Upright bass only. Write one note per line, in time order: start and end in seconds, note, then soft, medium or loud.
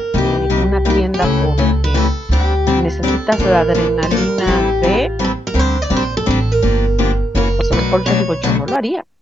0.14 1.01 C2 medium
1.22 2.09 C#2 medium
2.29 3.16 D2 medium
3.38 4.25 A#1 medium
4.46 5.33 A1 medium
5.54 5.83 D2 medium
5.90 6.21 A#1 medium
6.27 6.58 A1 medium
6.63 7.21 G1 medium
7.35 7.64 F#1 medium
7.70 8.58 B1 medium